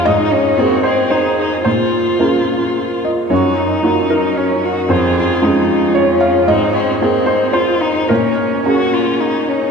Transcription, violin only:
X:1
M:3/4
L:1/8
Q:1/4=112
K:Bbm
V:1 name="Violin"
E D C C E E | F4- F z | E4 D G | F F E2 D2 |
C C C2 F E | D2 G F E D |]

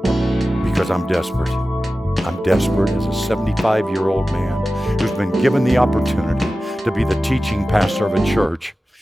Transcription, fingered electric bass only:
X:1
M:4/4
L:1/16
Q:"Swing 16ths" 1/4=85
K:Bphr
V:1 name="Fingered electric bass" clef=bass
B,,,3 A,,, z3 B,,,4 F,,, z2 A,,,2- | A,,,3 A,,, z3 G,,,4 A,,, z4 | D,,3 C,, z3 D,,4 A,,, z2 G,,,2 |]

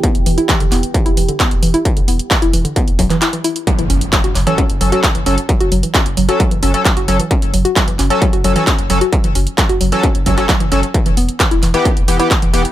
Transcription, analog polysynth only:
X:1
M:4/4
L:1/16
Q:1/4=132
K:F#phr
V:1 name="Analog polysynth"
z16 | z16 | z6 z [F,CA] z2 [F,CA] [F,CA] z2 [F,CA] z | z6 z [F,CA] z2 [F,CA] [F,CA] z2 [F,CA] z |
z6 z [F,CA] z2 [F,CA] [F,CA] z2 [F,CA] z | z6 z [F,CA] z2 [F,CA] [F,CA] z2 [F,CA] z | z6 z [E,B,G] z2 [E,B,G] [E,B,G] z2 [E,B,G] z |]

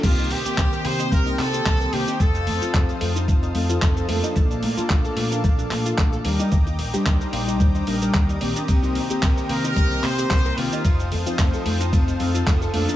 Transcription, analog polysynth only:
X:1
M:4/4
L:1/16
Q:"Swing 16ths" 1/4=111
K:Cdor
V:1 name="Analog polysynth"
[E,B,CG]3 [E,B,CG]8- [E,B,CG]3 [E,B,CG]2 | z3 [F,CEc]6- [F,CEc] [F,CEA] [F,CEA]3 [F,B,DA]2- | [F,B,DA]3 [F,B,DA]8- [F,B,DA]3 [G,DEB]2 | z3 [G,DEc]6- [G,DEc] [G,DEB] [G,DEB]3 [E,B,CG]2- |
[E,B,CG]3 [E,B,CG]8- [E,B,CG]3 [E,B,CG]2 | z3 [F,CEc]6- [F,CEc] [F,CEA] [F,CEA]3 [F,B,DA]2 |]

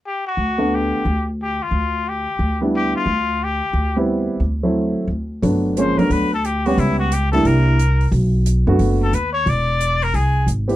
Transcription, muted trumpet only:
X:1
M:4/4
L:1/8
Q:"Swing" 1/4=178
K:G
V:1 name="Muted trumpet"
G F3 G3 z | G =F3 G3 z | G =F3 G3 z | z8 |
z2 c _B =B A G F | E F G A _B4 | z4 z A B ^c | d3 _B ^G2 z2 |]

